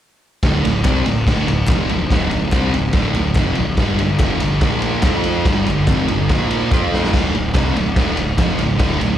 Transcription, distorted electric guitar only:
0.43 D2 A2 D3
0.63 D2 A2
0.84 C3 G3 C4
1.06 D2 A2
1.27 D2 A2 D3
1.47 D2 A2
1.69 F2 C3 F3
1.91 D2 A2
2.11 D2 A2 D3
2.33 D2 A2
2.53 C3 G3 C4
2.74 D2 A2
2.93 D2 A2 D3
3.16 D2 A2
3.36 F2 C3 F3
3.59 D2 A2
3.80 G2 D3 G3
4.00 G2 D3
4.20 F2 C3 F3
4.42 G2 D3
4.62 A#2 F3 A#3
5.04 F3 C4 F4
5.46 G2 D3 G3
5.67 G2 D3
5.87 F2 C3 F3
6.10 G2 D3
6.30 A#2 F3 A#3
6.72 F3 C4 F4
7.12 D2 A2 D3
7.34 D2 A2
7.54 C3 G3 C4
7.74 D2 A2
7.96 D2 A2 D3
8.17 D2 A2
8.38 F2 C3 F3
8.59 D2 A2
8.77 D2 A2 D3
9.00 D2 A2

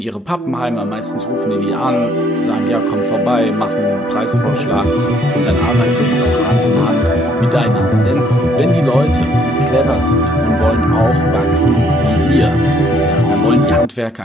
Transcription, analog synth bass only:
4.33 B2
4.46 D3
4.58 D3
4.71 E2
4.84 E2
4.97 B2
5.10 B2
5.22 D3
5.35 D3
5.48 E2
5.61 E2
5.74 B2
5.86 B2
5.99 D3
6.12 D3
6.25 E2
6.38 E2
6.51 B2
6.64 B2
6.76 D3
6.89 D3
7.02 E2
7.15 E2
7.28 B2
7.41 B2
7.53 D3
7.66 B2
7.79 G2
7.92 A2
8.05 G2
8.17 B2
8.30 B2
8.43 E2
8.56 B2
8.69 B2
8.81 D3
8.94 D3
9.07 E2
9.20 E2
9.33 B2
9.46 B2
9.59 D3
9.72 D3
9.84 E2
9.97 E2
10.10 B2
10.23 B2
10.35 D3
10.48 D3
10.61 E2
10.74 E2
10.87 B2
10.99 B2
11.12 D3
11.25 D3
11.38 E2
11.51 E2
11.64 B2
11.77 B2
11.89 D3
12.02 D3
12.15 E2
12.28 E2
12.41 B2
12.53 B2
12.66 D3
12.79 D3
12.92 E2
13.05 E2
13.18 B2
13.30 B2
13.43 D3
13.56 D3
13.69 E2
13.82 E2

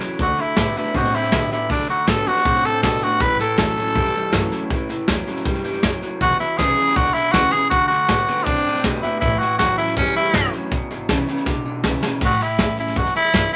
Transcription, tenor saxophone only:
0.22 F#4
0.42 E4
0.78 E4
0.96 F#4
1.16 E4
1.52 E4
1.71 D4
1.90 F#4
2.08 A4
2.27 F#4
2.65 A4
2.83 A4
3.04 F#4
3.21 B4
3.41 A4
3.59 A4
6.22 F#4
6.39 E4
6.58 G#4
6.96 F#4
7.14 E4
7.32 F#4
7.52 G#4
7.70 F#4
7.88 F#4
8.44 D4
9.02 E4
9.20 E4
9.39 F#4
9.58 F#4
9.78 E4
9.97 C#4
10.16 E4
12.25 F#4
12.43 E4
12.80 E4
12.98 F#4
13.16 E4

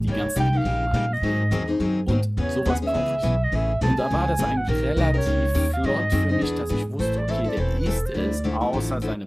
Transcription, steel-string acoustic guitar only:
0.07 C#3 G3 A#3 D#4 G4
0.36 C#3 G3 A#3 D#4 G4
0.53 A#3 D#4 G4
0.65 C#3 G3 A#3 D#4 G4
0.94 C#3 G3 A#3 D#4 G4
1.23 D#3 F#3 C4 D#4 G#4
1.51 D#3 F#3 C4 D#4 G#4
1.68 C4 D#4 G#4
1.80 D#3 F#3 C4 D#4 G#4
2.08 D#3 F#3 C4 D#4 G#4
2.37 C#3 E3 B3 C#4 G#4
2.65 C#3 E3 B3 C#4 G#4
2.82 B3 C#4 G#4
2.94 C#3 E3 B3 C#4 G#4
3.22 C#3 E3 B3 C#4 G#4
3.52 C#3 E3 A3 C#4 G#4
3.81 C#3 E3 A3 C#4 G#4
3.98 A3 C#4 G#4
4.10 C#3 E3 A3 C#4 G#4
4.39 C#3 E3 A3 C#4 G#4
4.68 D#3 A#3 C#4 G4 A#4
4.97 D#3 A#3 C#4 G4 A#4
5.14 C#4 G4 A#4
5.26 D#3 A#3 C#4 G4 A#4
5.54 D#3 A#3 C#4 G4 A#4
5.83 D#3 F#3 C4 D#4 G#4
6.12 D#3 F#3 C4 D#4 G#4
6.29 C4 D#4 G#4
6.41 E3 B3 D4 G#4
6.69 E3 B3 D4 G#4
6.99 E3 A3 C4 E4 A4
7.28 E3 A3 C4 E4 A4
7.44 C4 E4 A4
7.57 E3 A3 C4 E4 A4
7.86 E3 A3 C4 E4 A4
8.14 D3 F3 A3 E4
8.44 D3 F3 A3 E4
8.61 F3 A3 E4
8.73 D3 F3 A3 E4
9.02 D3 F3 A3 E4

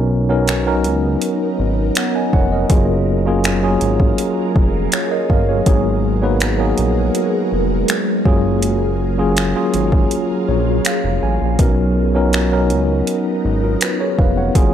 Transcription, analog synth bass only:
Already playing: B1
0.85 C#2
1.59 G#1
2.34 F1
2.70 F#1
3.81 G#1
4.56 F1
5.30 G1
5.67 G#1
6.78 A#1
7.52 F1
8.26 F#1
9.74 G#1
10.49 A#1
11.04 F1
11.23 A1
11.41 A#1
11.59 B1
12.71 C#2
13.45 G#1
14.19 F1
14.56 F#1

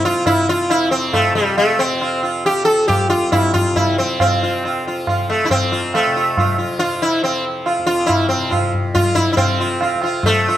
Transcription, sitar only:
0.05 F4
0.27 E4
0.49 F4
0.70 E4
0.91 C4
1.14 A3
1.35 G3
1.58 A3
1.79 C4
2.01 F4
2.23 F4
2.46 G4
2.65 A4
2.88 G4
3.10 F4
3.32 E4
3.54 F4
3.76 E4
3.98 C4
4.21 C4
4.43 F4
4.65 F4
4.87 F4
5.09 F4
5.30 A3
5.45 E4
5.51 C4
5.72 F4
5.95 A3
6.16 F4
6.39 F4
6.58 F4
6.79 F4
7.02 E4
7.24 C4
7.66 F4
7.86 F4
8.06 E4
8.29 C4
8.50 F4
8.95 F4
9.15 E4
9.32 E4
9.37 C4
9.60 F4
9.82 F4
10.03 F4
10.26 A3
10.48 F4

